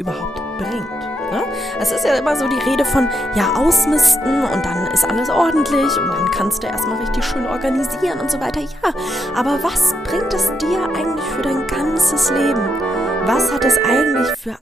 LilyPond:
<<
  \new Staff \with { instrumentName = "Flute" } { \time 2/4 \key d \major \tempo 4 = 109 fis''16 b''16 a''8 g''8 fis''8 | a''16 g''16 fis''8 e''4 | fis''16 b''16 a''8 g''8 fis''8 | b''16 a''16 g''8 fis''4 |
g''8 a''4 b''8 | cis'''16 d'''16 e'''8 cis'''8. r16 | fis''16 b''16 a''8 fis''8. e''16 | d''4 r4 |
a''16 fis''16 a''16 fis''16 a''16 fis''16 a''16 fis''16 | a''16 g''16 a''16 g''16 a''16 g''16 a''16 g''16 | a''16 fis''16 a''16 fis''16 a''16 fis''16 a''16 fis''16 | a''16 fis''16 a''16 fis''16 a''16 fis''16 a''16 fis''16 |
g''8 g''8 g''8 g''8 | }
  \new Staff \with { instrumentName = "Oboe" } { \time 2/4 \key d \major d''4 b'4 | cis''2 | d''4 b'4 | a'4 b'8 a'8 |
b'2 | cis''4. r8 | b'4 a'4 | fis'4. r8 |
d''16 a'16 d''16 a'16 d''16 a'16 d''16 a'16 | cis''16 e''16 cis''16 e''16 cis''16 e''16 cis''16 e''16 | d''16 a'16 d''16 a'16 d''16 a'16 d''16 a'16 | d''16 a'16 d''16 a'16 d''16 a'16 d''16 a'16 |
e''8 e''8 e''8 e''8 | }
  \new Staff \with { instrumentName = "Clarinet" } { \time 2/4 \key d \major fis'8 fis'8 fis'8 fis'8 | g'8 g'8 g'8 g'8 | fis'8 fis'8 fis'8 fis'8 | d'8 d'8 d'8 d'8 |
e'8 e'8 e'8 e'8 | g'8 g'8 g'8 g'8 | fis'4 e'4 | fis'4. r8 |
fis'16 b'16 a'8 g'8 fis'16 g'16 | a'16 g'16 fis'16 d'16 e'4 | fis'16 b'16 a'8 g'16 e'16 fis'8 | b'16 a'16 g'16 e'16 fis'16 e'16 g'16 fis'16 |
g'16 b'16 a'4 b'16 d''16 | }
  \new Staff \with { instrumentName = "French horn" } { \time 2/4 \key d \major a8 a8 a8 a8 | a8 a8 a8 a8 | a8 a8 a8 a8 | a8 a8 a8 a8 |
b8 b8 b8 b8 | a8 a8 a8 a8 | a4 cis'4 | d'4. r8 |
fis16 a16 fis16 a16 fis16 a16 fis16 a16 | g16 a16 g16 a16 g16 a16 g16 a16 | fis16 a16 fis16 a16 fis16 a16 fis16 a16 | fis16 a16 fis16 a16 fis16 a16 fis16 a16 |
b8 b8 b8 b8 | }
  \new Staff \with { instrumentName = "Bassoon" } { \clef bass \time 2/4 \key d \major d,8 d,8 d,8 d,8 | e,8 e,8 e,8 e,8 | d,8 d,8 d,8 d,8 | fis,8 fis,8 fis,8 fis,8 |
e,8 e,8 e,8 e,8 | cis,8 cis,8 cis,8 cis,8 | d,4 a,4 | d4. r8 |
d,4 d,4 | e,4 e,4 | d,4 d,4 | fis,4 fis,4 |
e,8 e,8 e,8 e,8 | }
>>